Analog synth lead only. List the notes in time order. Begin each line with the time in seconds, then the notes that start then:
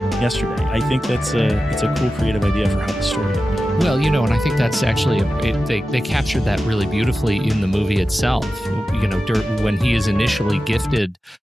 Already playing: A4
0.11 G4
0.35 G4
0.58 A4
1.04 D5
1.50 E5
2.42 D5
2.77 D5
3.12 B4
3.35 A4
3.81 G4
4.04 A4
4.27 B4
4.73 A4
5.19 D5
8.42 A#4
8.88 D5
9.35 D5
9.81 C#5
10.04 C#5
10.27 B4
10.50 A4